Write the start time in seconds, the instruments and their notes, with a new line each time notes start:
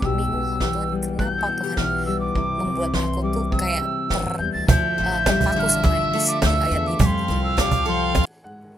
0.02 upright bass B1, steel-string acoustic guitar B2 G4, tin whistle E6, kick
0.32 upright bass B1, steel-string acoustic guitar B3
0.60 steel-string acoustic guitar E3 G4, kick, snare
0.92 steel-string acoustic guitar G3
1.19 steel-string acoustic guitar B2 B3, tin whistle G6, kick
1.49 steel-string acoustic guitar E4
1.64 steel-string acoustic guitar G4
1.77 upright bass B1, steel-string acoustic guitar E3 B3, tin whistle F6, kick, snare
2.06 steel-string acoustic guitar G3, tin whistle E6
2.20 tin whistle D6
2.35 upright bass C2, steel-string acoustic guitar C3 E4, kick
2.64 upright bass C2, steel-string acoustic guitar C4
2.94 steel-string acoustic guitar E3 E4, tin whistle C6, kick, snare
3.22 steel-string acoustic guitar G3, tin whistle D6
3.51 steel-string acoustic guitar C3 C4, tin whistle E6, kick
3.82 steel-string acoustic guitar E4
4.10 upright bass A1, steel-string acoustic guitar E3 C4, kick, snare
4.25 upright bass G2
4.38 upright bass E2, steel-string acoustic guitar G3, tin whistle G6
4.53 upright bass D2, tin whistle A6
4.67 steel-string acoustic guitar D2 F3, upright bass D2, string section D4 E5, fiddle E5, tin whistle G6, kick, cajon bass, snare
4.98 upright bass A1, steel-string acoustic guitar A3 F4, cajon slap, snare
5.11 snare
5.26 steel-string acoustic guitar G3, kick, cajon slap, snare
5.41 cajon bass
5.55 steel-string acoustic guitar D3 A4, tin whistle G6, snare
5.60 tin whistle F6
5.84 tin whistle E6, cajon bass, kick, cajon slap, snare
5.88 steel-string acoustic guitar F4
6.13 steel-string acoustic guitar A3 A4, snare
6.28 tin whistle D6
6.42 upright bass D2, steel-string acoustic guitar D2 A4, tin whistle E6 G6, kick, cajon slap, snare
6.71 upright bass E2, steel-string acoustic guitar E2 A3, snare
6.87 tin whistle D6
6.99 upright bass F2, steel-string acoustic guitar F2 G3, string section A4 G5, fiddle F5, tin whistle D6, cajon bass, kick, snare
7.06 tin whistle C6
7.28 upright bass C2, steel-string acoustic guitar C4 F4, cajon slap, snare
7.44 tin whistle E6
7.57 steel-string acoustic guitar G3 F4, tin whistle D6, kick, snare, cajon slap
7.71 cajon bass
7.86 steel-string acoustic guitar F3 A4, tin whistle C6, snare
8.15 steel-string acoustic guitar F4, cajon bass, kick, cajon slap, snare